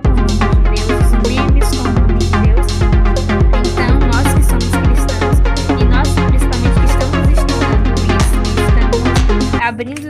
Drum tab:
HH |--o---o---o---o-|--o---o---o---o-|--o---o---o---o-|--o---o---o---o-|
CP |----------------|----------------|----------------|----------------|
BD |o---o---o---o---|o---o--oo---o---|o---o---o---o---|o---o--oo---o---|

HH |--o---o---o---o-|
CP |----x-------x---|
BD |o---o---o---o---|